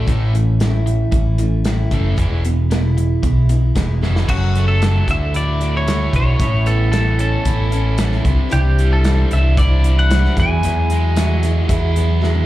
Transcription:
0.06 A1 A2 E3 A3 C#4 E4, kick, closed hi-hat
0.33 A2 E3 A3 C#4 E4, closed hi-hat
0.60 A2 E3 A3 C#4 E4, snare, closed hi-hat
0.86 A2 E3, closed hi-hat
1.12 A1 A2 E3 A3 C#4 E4, kick, closed hi-hat
1.38 A2 E3 A3 C#4 E4, closed hi-hat
1.65 A2 E3 A3 C#4 E4, snare, closed hi-hat
1.91 F#1 A2 E3 A3 C#4 E4, kick, closed hi-hat
2.17 E1 E2 B2 E3 G#3 B3 E4, kick, closed hi-hat
2.44 E2 B2 E3 G#3 B3 E4, closed hi-hat
2.70 E2 B2 E3 G#3 B3 E4, snare, closed hi-hat
2.97 E2 B2, closed hi-hat
3.23 B1 E2 B2 E3 G#3 B3, kick, closed hi-hat
3.27 E4
3.49 E2 B2 B3 E4, closed hi-hat
3.53 E3 G#3
3.75 E1 E2 B2 E3 G#3 B3 E4, kick, snare, closed hi-hat
4.01 F1 E2 B2 E3 G#3 B3 E4, snare
4.16 snare
4.28 F#1 F#2 C#3 F#3 A3 C#4 F#4, kick, crash
4.55 A3, closed hi-hat
4.68 A4
4.82 F#3, snare, closed hi-hat
5.08 D2 D3 A3 E4 F#4 E5, kick, closed hi-hat
5.34 D3 A3 E4 F#4 D5, closed hi-hat
5.61 A3 D4 E4 F#4, closed hi-hat
5.77 C#5
5.87 D3 A3 E4 F#4, snare, closed hi-hat
6.13 B1 A3 D4 E4 F#4 C#5, kick, closed hi-hat
6.39 A1 A2 E3 B3 C#4 E4, kick, closed hi-hat
6.66 B3 A4, closed hi-hat
6.92 E3 A4, snare, closed hi-hat
7.19 B3 C#4 E4 A4, closed hi-hat
7.45 A1 E3 B3 C#4 E4, kick, closed hi-hat
7.70 B3 C#4 E4, closed hi-hat
7.97 E3 B3 C#4 E4, snare, closed hi-hat
8.12 snare
8.25 C2 C3 G3 D4 E4, kick, closed hi-hat
8.49 C2 C3 E3 G3 D4 E4 G4 C5 D5, closed hi-hat
8.79 G3, closed hi-hat
8.93 A4
9.04 E3 E4 C5 D5, snare, closed hi-hat
9.31 C2 G3 D4 E4 E5, closed hi-hat
9.57 E3 G3 D4 E4 C5 D5, kick, closed hi-hat
9.84 G3 D4 E4, closed hi-hat
9.99 F#5
10.10 E3 G3 E4 C5 D5, snare, closed hi-hat
10.14 D4 E4
10.25 snare
10.36 E2 F#3 G#3 B3 E4 F#4 G#4 E5 G#5, kick, closed hi-hat
10.63 E2 B2 F#3 G#3 B3 E4, closed hi-hat
10.90 G#3, closed hi-hat
11.16 F#3 F#4 G#4 E5, snare, closed hi-hat
11.43 G#3 B3 E4, snare, closed hi-hat
11.47 F#3
11.68 E2 F#3 G#3 B3 E4 F#4 G#4 E5, kick, closed hi-hat
11.96 F#3 G#3 B3 E4, closed hi-hat
12.21 F#3 G#3 B3 E4 F#4 G#4 E5, snare
12.35 high tom

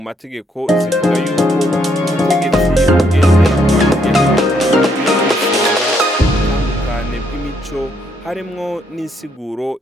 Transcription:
0.68 D#3 F3 G#3 C4 D#4 F4 G#4 C5 D#5, closed hi-hat
0.80 closed hi-hat
0.92 C5, closed hi-hat
1.03 F3 C4 D#4 G#4 C5, closed hi-hat
1.15 closed hi-hat
1.27 closed hi-hat
1.38 F3 C#4 D#4 G#4, closed hi-hat
1.50 closed hi-hat
1.61 D#3 F4 C#5, closed hi-hat
1.72 F3 C#4 D#4 G#4, closed hi-hat
1.84 closed hi-hat
1.96 closed hi-hat
2.07 closed hi-hat
2.18 F3 C#4 D#4 G#4, closed hi-hat
2.30 F5, closed hi-hat
2.42 F5, closed hi-hat
2.53 F1 D#3 F3 G#3 C4 D#4 F4 G#4 C5 D#5 D#6, kick, snare, closed hi-hat, riser
2.65 closed hi-hat
2.76 C5, open hi-hat
2.88 F2 F3 G#3 C4 D#4 F4 G#4 C5 F5 F6, closed hi-hat
3.00 kick, closed hi-hat
3.11 closed hi-hat
3.22 F2 F3 G#3 C#4 D#4 F4 G#4 C5 D#5 D#6, snare, open hi-hat
3.34 closed hi-hat
3.46 C#2 G#3 C#4 D#4 F4 C#5 D#5 D#6, kick, snare, closed hi-hat
3.57 F3 C#4 D#4 G#4, closed hi-hat
3.69 open hi-hat
3.80 C#2 G#3 D#4 F4 C#5 G#5 G#6, snare, closed hi-hat
3.92 kick, closed hi-hat
4.03 F3 C#4 D#4 G#4, closed hi-hat
4.15 C#2 G#3 D#4 F4 C#5 D#5 F5 D#6, snare, open hi-hat
4.27 F5, closed hi-hat
4.38 G3 A#3 C4 D#4 G4 A#4 C5 D#5 D#6, kick, snare, closed hi-hat
4.50 closed hi-hat
4.61 snare, open hi-hat
4.72 C2 G3 C4 D#4 A#4 F5 F6, closed hi-hat
4.84 kick, snare, closed hi-hat
4.96 closed hi-hat
5.07 C2 G3 G#3 A#3 C4 D#4 A#4 D#5 D#6, snare, open hi-hat
5.19 closed hi-hat
5.30 G#1 G#3 A#3 D#4 G#4 A#4 D#5 D#6, kick, snare, closed hi-hat
5.41 G#3 A#3 D#4 A#4, snare, closed hi-hat
5.53 snare, open hi-hat
5.65 G#2 G#3 A#3 D#4 A#4 G#5 G#6, snare, closed hi-hat
5.77 kick, snare, closed hi-hat
5.82 snare
5.88 G#3 A#3 D#4 A#4, snare, closed hi-hat
5.94 snare
5.98 F1 D#3 F3 G#3 C4 D#4 F4 G#4 C5 D#5 D#6, kick, crash, impact

